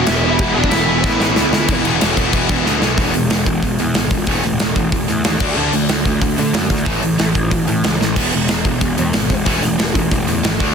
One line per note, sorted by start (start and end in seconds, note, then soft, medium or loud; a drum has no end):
0.00 0.26 E2 medium
0.00 0.23 B2 medium
0.00 0.23 E3 loud
0.06 0.39 E1 medium
0.06 0.25 E2 medium
0.06 0.24 B2 loud
0.06 0.25 E3 loud
0.06 0.24 G#3 loud
0.06 0.24 B3 loud
0.06 0.30 E4 medium
0.06 0.23 E4 loud
0.06 0.29 E5 medium
0.06 snare loud
0.06 crash medium
0.10 0.24 E3 loud
0.24 0.39 E2 medium
0.24 0.40 B2 loud
0.24 0.40 E3 loud
0.24 0.37 E3 medium
0.24 0.38 G#3 medium
0.24 0.38 B3 medium
0.24 0.39 E4 medium
0.30 0.54 E4 medium
0.30 0.56 E5 loud
0.39 0.55 E1 medium
0.39 0.56 E2 loud
0.39 0.56 B2 loud
0.39 0.55 E3 medium
0.39 0.55 E3 loud
0.39 0.55 G#3 medium
0.39 0.54 B3 loud
0.39 0.53 E4 loud
0.39 kick loud
0.39 crash medium
0.53 0.72 E1 medium
0.53 0.70 E3 medium
0.53 0.71 E3 medium
0.53 0.71 G#3 loud
0.53 0.71 B3 medium
0.53 0.71 D4 medium
0.53 0.72 E4 loud
0.53 0.69 D5 medium
0.57 0.70 E2 medium
0.57 0.70 B2 medium
0.64 kick medium
0.69 1.03 E1 loud
0.69 0.88 E2 loud
0.69 0.88 B2 loud
0.69 0.88 E3 medium
0.69 0.87 E3 loud
0.69 0.87 G#3 loud
0.69 0.87 B3 loud
0.69 1.48 E4 medium
0.69 0.87 E4 loud
0.69 1.51 E5 medium
0.69 snare loud
0.69 crash medium
0.88 1.03 E2 medium
0.88 1.04 B2 loud
0.88 1.04 E3 loud
0.88 1.03 E3 medium
0.88 1.03 G#3 medium
0.88 1.04 B3 medium
0.88 1.04 E4 medium
1.04 1.35 A1 medium
1.04 1.21 E2 medium
1.04 1.21 B2 loud
1.04 1.21 E3 medium
1.04 1.20 E3 loud
1.04 1.20 G#3 medium
1.04 1.20 B3 loud
1.04 1.19 E4 loud
1.04 kick loud
1.04 snare medium
1.20 1.35 E2 medium
1.20 1.36 B2 medium
1.20 1.37 E3 medium
1.20 1.35 E3 loud
1.20 1.36 G#3 medium
1.20 1.36 B3 loud
1.20 1.37 E4 loud
1.20 snare medium
1.36 1.52 D2 medium
1.36 1.52 E2 medium
1.36 1.51 B2 medium
1.36 1.53 E3 loud
1.36 1.51 E3 loud
1.36 1.53 G#3 loud
1.36 1.52 B3 loud
1.36 1.52 E4 loud
1.36 snare loud
1.52 1.68 D2 medium
1.52 1.67 E2 medium
1.52 1.68 B2 medium
1.52 1.68 E3 loud
1.52 1.68 E3 medium
1.52 1.68 G#3 medium
1.52 1.68 B3 medium
1.52 1.68 E4 loud
1.52 snare loud
1.68 1.82 E1 medium
1.68 1.84 E2 loud
1.68 1.83 B2 loud
1.68 1.84 E3 loud
1.68 1.83 E3 loud
1.68 1.84 G#3 medium
1.68 1.83 B3 medium
1.68 1.83 E4 loud
1.68 kick loud
1.68 crash medium
1.84 1.98 E1 medium
1.84 1.99 E2 medium
1.84 2.00 B2 medium
1.84 2.01 E3 medium
1.84 2.00 E3 medium
1.84 2.00 G#3 medium
1.84 2.01 B3 medium
1.84 2.01 E4 loud
1.84 crash medium
2.01 2.14 E1 medium
2.01 2.18 E2 medium
2.01 2.17 B2 loud
2.01 2.18 E3 medium
2.01 2.17 E3 loud
2.01 2.18 G#3 medium
2.01 2.17 B3 loud
2.01 2.17 E4 loud
2.01 snare medium
2.01 crash medium
2.17 2.30 E1 loud
2.17 2.32 E2 medium
2.17 2.33 B2 medium
2.17 2.34 E3 loud
2.17 2.32 E3 medium
2.17 2.33 G#3 medium
2.17 2.34 B3 medium
2.17 2.34 E4 medium
2.17 kick medium
2.17 crash medium
2.33 2.46 E1 medium
2.33 2.49 E2 medium
2.33 2.49 B2 loud
2.33 2.50 E3 medium
2.33 2.48 E3 loud
2.33 2.49 G#3 medium
2.33 2.50 B3 medium
2.33 2.49 E4 loud
2.33 kick loud
2.33 crash medium
2.49 2.63 E1 loud
2.49 2.65 E2 medium
2.49 2.65 B2 medium
2.49 2.66 E3 medium
2.49 2.64 E3 medium
2.49 2.65 G#3 medium
2.49 2.65 B3 loud
2.49 2.65 E4 loud
2.49 kick loud
2.49 crash medium
2.65 2.79 D2 medium
2.65 2.81 E2 medium
2.65 2.81 B2 medium
2.65 2.82 E3 medium
2.65 2.80 E3 loud
2.65 2.82 G#3 loud
2.65 2.81 B3 loud
2.65 2.80 E4 loud
2.65 snare medium
2.81 2.95 B1 medium
2.81 2.97 E2 medium
2.81 2.97 B2 medium
2.81 2.97 E3 medium
2.81 2.98 G#3 medium
2.81 2.97 B3 medium
2.81 2.97 E4 medium
2.81 snare loud
2.98 3.11 E1 medium
2.98 3.13 E2 loud
2.98 3.13 B2 loud
2.98 3.13 E3 medium
2.98 3.14 E3 loud
2.98 3.14 G#3 medium
2.98 3.14 B3 medium
2.98 kick loud
2.98 open hi-hat medium
3.14 3.27 E1 medium
3.14 3.29 E2 medium
3.14 3.29 B2 medium
3.14 3.29 E3 medium
3.14 3.29 G#3 medium
3.14 open hi-hat medium
3.30 3.43 E1 medium
3.30 3.45 E2 medium
3.30 3.45 B2 medium
3.30 3.45 E3 medium
3.30 3.45 G#3 medium
3.30 snare medium
3.30 open hi-hat medium
3.46 3.60 E1 medium
3.46 3.61 E2 medium
3.46 3.62 B2 medium
3.46 3.61 E3 medium
3.46 3.61 G#3 medium
3.46 kick medium
3.46 open hi-hat medium
3.62 3.76 E1 medium
3.62 3.78 E2 medium
3.62 3.78 B2 medium
3.62 3.78 E3 medium
3.62 3.78 G#3 medium
3.62 kick loud
3.62 open hi-hat medium
3.79 3.94 E2 medium
3.79 3.93 E2 medium
3.79 3.94 B2 medium
3.79 3.94 E3 medium
3.79 3.94 G#3 medium
3.79 open hi-hat medium
3.94 4.09 G#1 medium
3.94 4.10 E2 medium
3.94 4.10 B2 medium
3.94 4.10 E3 medium
3.94 4.10 G#3 medium
3.94 snare loud
3.94 open hi-hat medium
4.11 4.27 E1 medium
4.11 4.26 E2 medium
4.11 4.26 B2 medium
4.11 4.26 E3 medium
4.11 4.26 G#3 medium
4.11 kick loud
4.11 open hi-hat medium
4.27 4.41 E1 medium
4.27 4.43 A2 loud
4.27 4.42 E3 medium
4.27 4.43 E3 loud
4.27 4.43 A3 medium
4.27 4.44 A3 loud
4.27 4.43 C#4 loud
4.27 kick loud
4.27 open hi-hat medium
4.43 4.57 E1 medium
4.43 4.58 A2 medium
4.43 4.58 E3 medium
4.43 4.59 E3 medium
4.43 4.58 A3 medium
4.43 open hi-hat medium
4.59 4.74 E1 medium
4.59 4.75 A2 medium
4.59 4.75 E3 medium
4.59 4.75 A3 medium
4.59 snare loud
4.59 open hi-hat medium
4.76 4.89 E1 medium
4.76 4.91 A2 medium
4.76 4.91 E3 medium
4.76 4.91 A3 medium
4.76 kick medium
4.76 open hi-hat medium
4.92 5.05 E1 medium
4.92 5.07 A2 medium
4.92 5.07 E3 medium
4.92 5.07 A3 medium
4.92 kick loud
4.92 open hi-hat medium
5.08 5.22 E2 medium
5.08 5.23 A2 medium
5.08 5.23 E3 medium
5.08 5.23 A3 medium
5.08 open hi-hat soft
5.24 5.38 D#2 medium
5.24 5.40 A2 medium
5.24 5.39 E3 medium
5.24 5.40 E3 medium
5.24 5.40 A3 medium
5.24 snare loud
5.24 open hi-hat medium
5.40 5.54 D2 medium
5.40 5.55 D3 medium
5.40 5.55 A3 medium
5.40 5.56 A3 loud
5.40 5.56 D4 loud
5.40 5.56 D4 medium
5.40 kick loud
5.40 crash loud
5.56 5.70 D2 medium
5.56 5.71 D3 loud
5.56 5.72 D3 medium
5.56 5.72 A3 loud
5.56 5.72 A3 medium
5.56 5.72 D4 loud
5.56 5.73 D4 medium
5.73 5.86 D2 medium
5.73 5.87 D3 medium
5.73 5.88 D3 medium
5.73 5.88 A3 medium
5.73 open hi-hat medium
5.89 6.03 D2 medium
5.89 6.04 D3 medium
5.89 6.04 A3 medium
5.89 6.05 A3 medium
5.89 snare loud
5.89 open hi-hat medium
6.05 6.19 D2 medium
6.05 6.20 D3 medium
6.05 6.21 D3 medium
6.05 6.20 A3 medium
6.05 6.21 A3 medium
6.05 kick medium
6.05 open hi-hat medium
6.22 6.35 D2 medium
6.22 6.36 D3 medium
6.22 6.37 D3 medium
6.22 6.36 A3 medium
6.22 6.37 A3 medium
6.22 kick loud
6.22 open hi-hat medium
6.37 6.52 D3 medium
6.37 6.53 D3 medium
6.37 6.52 D3 medium
6.37 6.52 A3 medium
6.37 6.53 A3 loud
6.37 open hi-hat medium
6.53 6.67 F#2 medium
6.53 6.69 D3 medium
6.53 6.69 A3 medium
6.53 snare loud
6.53 open hi-hat medium
6.70 6.84 D2 medium
6.70 6.85 D3 medium
6.70 6.85 A3 medium
6.70 kick medium
6.70 open hi-hat medium
6.85 7.00 A1 medium
6.85 7.01 A2 medium
6.85 7.02 A2 medium
6.85 7.01 E3 loud
6.85 7.02 E3 medium
6.85 7.02 A3 loud
6.85 7.02 A3 medium
6.85 kick loud
6.85 open hi-hat medium
7.03 7.16 A1 medium
7.03 7.17 A2 medium
7.03 7.18 E3 medium
7.03 7.17 E3 medium
7.03 open hi-hat medium
7.18 7.32 A1 medium
7.18 7.33 A2 medium
7.18 7.34 A2 medium
7.18 7.34 E3 medium
7.18 snare medium
7.18 open hi-hat medium
7.35 7.49 A1 loud
7.35 7.50 A2 medium
7.35 7.50 E3 medium
7.35 kick medium
7.35 open hi-hat medium
7.51 7.65 A1 medium
7.51 7.66 A2 medium
7.51 7.66 E3 medium
7.51 kick loud
7.51 open hi-hat medium
7.67 7.82 A2 medium
7.67 7.81 A2 medium
7.67 7.83 A2 medium
7.67 7.83 E3 loud
7.67 7.83 E3 medium
7.67 open hi-hat medium
7.84 7.98 C#2 medium
7.84 7.99 A2 medium
7.84 7.99 E3 medium
7.84 snare loud
7.84 open hi-hat medium
8.00 8.14 A1 medium
8.00 8.15 A2 medium
8.00 8.16 A2 medium
8.00 8.15 E3 medium
8.00 8.16 E3 medium
8.00 snare medium
8.16 8.30 E1 medium
8.16 8.31 E2 medium
8.16 8.32 B2 medium
8.16 8.31 E3 medium
8.16 8.33 E3 loud
8.16 8.31 G#3 medium
8.16 8.33 B3 medium
8.16 kick loud
8.16 open hi-hat medium
8.16 crash loud
8.32 8.47 E1 medium
8.32 8.47 E2 medium
8.32 8.48 B2 medium
8.32 8.47 E3 medium
8.32 8.48 G#3 medium
8.32 open hi-hat medium
8.48 8.63 E1 medium
8.48 8.64 E2 medium
8.48 8.64 B2 medium
8.48 8.63 E3 medium
8.48 8.64 G#3 medium
8.48 snare loud
8.48 open hi-hat medium
8.65 8.79 E1 medium
8.65 8.80 E2 medium
8.65 8.80 B2 medium
8.65 8.80 E3 medium
8.65 8.80 G#3 medium
8.65 kick medium
8.65 open hi-hat medium
8.81 8.95 E1 medium
8.81 8.97 E2 medium
8.81 8.97 B2 medium
8.81 8.96 E3 medium
8.81 8.96 G#3 medium
8.81 kick loud
8.81 open hi-hat medium
8.98 9.13 E2 medium
8.98 9.11 E2 medium
8.98 9.13 B2 medium
8.98 9.12 E3 medium
8.98 9.13 G#3 medium
8.98 open hi-hat medium
9.13 9.28 G#1 medium
9.13 9.29 E2 medium
9.13 9.29 B2 medium
9.13 9.28 E3 medium
9.13 9.29 G#3 medium
9.13 snare loud
9.13 open hi-hat medium
9.30 9.44 E1 medium
9.30 9.45 E2 medium
9.30 9.45 B2 medium
9.30 9.44 E3 medium
9.30 9.45 G#3 medium
9.30 kick medium
9.30 open hi-hat medium
9.45 9.60 E1 medium
9.45 9.62 A2 loud
9.45 9.61 E3 loud
9.45 9.62 E3 loud
9.45 9.62 A3 medium
9.45 9.63 A3 loud
9.45 9.62 C#4 loud
9.45 kick loud
9.45 open hi-hat medium
9.63 9.76 E1 medium
9.63 9.77 A2 medium
9.63 9.78 E3 medium
9.63 9.78 A3 medium
9.63 open hi-hat medium
9.78 9.93 E1 medium
9.78 9.93 A2 medium
9.78 9.93 E3 medium
9.78 9.94 E3 medium
9.78 9.94 A3 medium
9.78 snare loud
9.78 open hi-hat medium
9.94 10.09 E1 medium
9.94 10.10 A2 medium
9.94 10.10 E3 medium
9.94 10.10 A3 medium
9.94 kick medium
9.94 open hi-hat medium
10.11 10.25 E1 medium
10.11 10.26 A2 medium
10.11 10.26 E3 medium
10.11 10.27 A3 medium
10.11 kick loud
10.11 open hi-hat medium
10.27 10.41 E2 medium
10.27 10.42 A2 medium
10.27 10.43 E3 medium
10.27 10.42 E3 medium
10.27 10.43 A3 medium
10.27 open hi-hat medium
10.43 10.57 G#1 medium
10.43 10.59 A2 medium
10.43 10.59 E3 medium
10.43 10.59 A3 medium
10.43 snare loud
10.43 open hi-hat medium
10.59 10.74 D2 medium
10.59 10.74 D3 medium
10.59 10.74 A3 medium
10.59 10.74 D4 medium
10.59 10.74 D4 loud
10.59 kick loud
10.59 open hi-hat medium